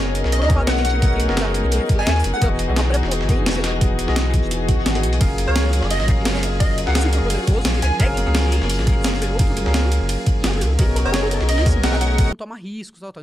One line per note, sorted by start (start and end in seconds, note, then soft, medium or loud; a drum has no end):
0.00 0.23 F#1 loud
0.00 0.49 B3 loud
0.00 2.39 C#4 medium
0.00 5.17 D#4 medium
0.00 0.49 F#4 medium
0.00 0.50 G#4 medium
0.00 2.38 G#4 medium
0.00 0.50 A#4 medium
0.00 2.39 A#4 medium
0.00 0.10 C#5 loud
0.00 0.51 C#5 medium
0.00 0.51 D#5 loud
0.15 closed hi-hat medium
0.24 0.43 B1 loud
0.24 snare soft
0.32 0.39 D#5 medium
0.32 closed hi-hat medium
0.42 0.60 D#2 medium
0.42 0.47 D#5 medium
0.42 snare soft
0.49 1.00 B3 medium
0.49 1.00 F#4 medium
0.49 1.00 G#4 medium
0.49 1.00 A#4 medium
0.49 1.01 C#5 medium
0.49 1.01 D#5 medium
0.49 kick loud
0.49 closed hi-hat medium
0.59 1.27 B1 medium
0.67 0.83 F#5 loud
0.67 snare loud
0.67 closed hi-hat medium
0.77 snare soft
0.85 1.01 F#5 medium
0.85 closed hi-hat medium
1.02 1.15 B3 medium
1.02 1.15 F#4 medium
1.02 1.15 G#4 medium
1.02 1.15 A#4 medium
1.02 1.15 C#5 medium
1.02 1.15 D#5 medium
1.02 1.23 F#5 medium
1.02 kick loud
1.02 closed hi-hat medium
1.20 closed hi-hat medium
1.27 1.62 F#1 loud
1.27 2.39 B3 medium
1.27 2.39 F#4 medium
1.27 2.40 G#4 medium
1.27 2.40 A#4 medium
1.27 2.40 C#5 medium
1.27 2.40 D#5 loud
1.27 snare medium
1.37 snare loud
1.37 closed hi-hat medium
1.54 closed hi-hat medium
1.64 1.79 B1 loud
1.72 closed hi-hat medium
1.89 kick loud
1.89 closed hi-hat medium
1.99 2.19 G#5 medium
2.07 2.23 D#2 medium
2.07 snare loud
2.07 closed hi-hat medium
2.16 closed hi-hat soft
2.24 2.33 F#1 loud
2.24 closed hi-hat medium
2.34 2.45 F#5 medium
2.41 2.67 E1 loud
2.41 2.66 E3 loud
2.41 2.66 B3 medium
2.41 5.18 F#4 medium
2.41 2.66 F#4 medium
2.41 10.75 G#4 medium
2.41 2.66 G#4 medium
2.41 2.66 D#5 loud
2.41 kick loud
2.41 closed hi-hat medium
2.59 closed hi-hat medium
2.67 3.02 B1 loud
2.67 3.26 E3 medium
2.67 3.27 B3 medium
2.67 3.27 F#4 medium
2.67 3.27 G#4 medium
2.67 3.28 D#5 medium
2.76 snare loud
2.76 closed hi-hat medium
2.94 closed hi-hat medium
3.03 3.22 E1 loud
3.03 snare soft
3.11 closed hi-hat medium
3.21 3.40 G#1 medium
3.21 snare soft
3.27 3.79 E3 medium
3.27 3.79 B3 medium
3.27 3.79 F#4 medium
3.27 3.79 G#4 medium
3.27 3.80 D#5 medium
3.27 kick loud
3.27 closed hi-hat medium
3.38 4.06 E1 medium
3.46 snare loud
3.46 closed hi-hat medium
3.56 snare soft
3.64 snare loud
3.64 closed hi-hat medium
3.81 3.94 E3 medium
3.81 3.94 B3 medium
3.81 3.94 F#4 medium
3.81 3.94 G#4 medium
3.81 3.94 D#5 medium
3.81 kick loud
3.81 closed hi-hat loud
3.99 closed hi-hat medium
4.07 4.41 B1 loud
4.07 4.93 E3 medium
4.07 4.93 B3 medium
4.07 4.93 F#4 medium
4.07 4.94 G#4 medium
4.07 4.94 D#5 loud
4.07 snare medium
4.16 snare loud
4.16 closed hi-hat medium
4.34 kick medium
4.34 closed hi-hat medium
4.43 4.70 E1 loud
4.51 closed hi-hat medium
4.51 swell medium
4.68 4.77 B1 loud
4.68 kick loud
4.68 closed hi-hat medium
4.86 5.05 G#1 loud
4.86 snare loud
4.86 closed hi-hat medium
4.95 5.18 E3 medium
4.95 5.19 B3 medium
4.95 5.19 F#4 medium
4.95 5.19 G#4 medium
4.95 5.19 D#5 medium
4.95 closed hi-hat medium
5.03 5.19 B1 loud
5.03 closed hi-hat medium
5.13 closed hi-hat medium
5.20 5.46 F#1 loud
5.20 5.45 F#3 loud
5.20 10.75 A#3 medium
5.20 5.45 C#4 medium
5.20 10.75 F4 medium
5.20 5.45 G#4 medium
5.20 5.45 A#4 medium
5.20 5.46 F5 loud
5.20 kick loud
5.20 closed hi-hat loud
5.20 closed hi-hat medium
5.20 ride medium
5.38 closed hi-hat medium
5.46 5.81 C#2 loud
5.46 6.05 F#3 medium
5.46 6.06 C#4 medium
5.46 6.06 G#4 medium
5.46 6.06 A#4 medium
5.46 5.68 C#5 medium
5.46 6.07 F5 medium
5.56 snare loud
5.56 closed hi-hat loud
5.56 closed hi-hat medium
5.56 ride medium
5.73 closed hi-hat medium
5.82 6.01 F#1 loud
5.82 snare soft
5.91 5.97 D#5 medium
5.91 closed hi-hat loud
5.91 closed hi-hat medium
5.91 ride medium
6.00 6.19 A#1 medium
6.00 6.05 D#5 medium
6.00 snare soft
6.07 6.58 F#3 medium
6.07 6.58 C#4 medium
6.07 6.58 G#4 medium
6.07 6.59 A#4 medium
6.07 6.59 F5 medium
6.07 kick loud
6.07 closed hi-hat medium
6.17 6.86 F#1 medium
6.25 snare loud
6.25 closed hi-hat medium
6.25 ride medium
6.35 snare soft
6.43 closed hi-hat medium
6.60 6.73 F#3 medium
6.60 6.73 C#4 medium
6.60 6.73 G#4 medium
6.60 6.73 A#4 medium
6.60 6.81 D#5 loud
6.60 6.73 F5 medium
6.60 kick loud
6.60 closed hi-hat loud
6.60 closed hi-hat medium
6.60 ride medium
6.78 closed hi-hat medium
6.86 7.20 C#2 loud
6.86 7.97 F#3 medium
6.86 7.98 C#4 medium
6.86 7.98 G#4 medium
6.86 7.98 A#4 medium
6.86 7.99 F5 loud
6.86 7.08 F#5 medium
6.86 snare medium
6.95 snare loud
6.95 closed hi-hat medium
6.95 closed hi-hat loud
6.95 ride medium
7.13 closed hi-hat medium
7.22 7.38 F#1 loud
7.30 closed hi-hat loud
7.30 closed hi-hat medium
7.30 ride medium
7.47 kick loud
7.47 closed hi-hat medium
7.65 7.81 A#1 medium
7.65 snare loud
7.65 closed hi-hat medium
7.65 closed hi-hat loud
7.65 ride medium
7.74 closed hi-hat soft
7.82 7.91 C#2 loud
7.82 8.09 G#5 medium
7.82 closed hi-hat medium
7.99 8.25 F#1 loud
7.99 8.24 F#3 loud
7.99 8.24 C#4 medium
7.99 8.24 G#4 medium
7.99 8.24 A#4 medium
7.99 8.25 F5 loud
7.99 kick loud
7.99 closed hi-hat loud
7.99 closed hi-hat medium
7.99 ride medium
8.17 closed hi-hat medium
8.25 8.60 C#2 loud
8.25 8.85 F#3 medium
8.25 8.85 C#4 medium
8.25 8.85 G#4 medium
8.25 8.85 A#4 medium
8.25 8.86 F5 medium
8.35 snare loud
8.35 closed hi-hat loud
8.35 closed hi-hat medium
8.35 ride medium
8.52 closed hi-hat medium
8.61 8.80 F#1 loud
8.61 snare soft
8.70 closed hi-hat loud
8.70 closed hi-hat medium
8.70 ride medium
8.79 8.98 A#1 medium
8.79 snare soft
8.86 9.37 F#3 medium
8.86 9.37 C#4 medium
8.86 9.37 G#4 medium
8.86 9.38 A#4 medium
8.86 9.38 F5 medium
8.86 kick loud
8.86 closed hi-hat medium
8.96 9.65 F#1 medium
9.04 snare loud
9.04 closed hi-hat medium
9.04 ride medium
9.14 snare soft
9.22 closed hi-hat medium
9.39 9.52 F#3 medium
9.39 9.52 C#4 medium
9.39 9.52 G#4 medium
9.39 9.52 A#4 medium
9.39 9.52 F5 medium
9.39 kick loud
9.39 closed hi-hat loud
9.39 ride medium
9.57 closed hi-hat medium
9.65 9.99 C#2 loud
9.65 10.76 F#3 medium
9.65 10.77 C#4 medium
9.65 10.77 G#4 medium
9.65 10.77 A#4 medium
9.65 10.78 F5 loud
9.65 snare medium
9.74 snare loud
9.74 closed hi-hat medium
9.74 ride medium
9.92 closed hi-hat medium
10.01 10.17 F#1 loud
10.09 closed hi-hat medium
10.09 ride medium
10.26 kick loud
10.26 closed hi-hat medium
10.44 10.63 F#1 loud
10.44 snare loud
10.44 closed hi-hat medium
10.44 ride medium
10.53 closed hi-hat soft
10.61 10.77 C#2 loud
10.61 closed hi-hat medium
10.78 11.04 B1 loud
10.78 11.03 B3 loud
10.78 12.33 C#4 medium
10.78 12.33 D#4 medium
10.78 11.03 F#4 medium
10.78 11.03 G#4 medium
10.78 12.33 G#4 medium
10.78 12.33 A#4 medium
10.78 11.03 A#4 medium
10.78 11.04 C#5 medium
10.78 11.04 D#5 loud
10.78 kick loud
10.78 closed hi-hat medium
10.78 ride medium
10.96 closed hi-hat medium
11.04 11.39 F#1 loud
11.04 11.64 B3 medium
11.04 11.64 F#4 medium
11.04 11.64 G#4 medium
11.04 11.64 A#4 medium
11.04 11.26 C#5 loud
11.04 11.65 C#5 medium
11.04 11.65 D#5 medium
11.14 snare loud
11.14 closed hi-hat medium
11.14 ride medium
11.31 closed hi-hat medium
11.40 11.59 B1 loud
11.40 snare soft
11.49 11.55 D#5 medium
11.49 closed hi-hat medium
11.49 ride medium
11.58 11.77 D#2 medium
11.58 11.63 D#5 medium
11.58 snare soft
11.65 12.16 B3 medium
11.65 12.16 F#4 medium
11.65 12.16 G#4 medium
11.65 12.17 A#4 medium
11.65 12.17 C#5 medium
11.65 12.17 D#5 medium
11.65 kick loud
11.65 closed hi-hat medium
11.75 12.33 B1 medium
11.84 11.99 F#5 loud
11.84 snare loud
11.84 closed hi-hat medium
11.84 ride medium
11.93 snare soft
12.01 12.17 F#5 medium
12.01 closed hi-hat medium
12.18 12.31 B3 medium
12.18 12.31 F#4 medium
12.18 12.31 G#4 medium
12.18 12.31 A#4 medium
12.18 12.31 C#5 medium
12.18 12.32 D#5 medium
12.18 12.33 F#5 loud
12.18 kick loud
12.18 closed hi-hat loud
12.18 closed hi-hat medium
12.18 ride medium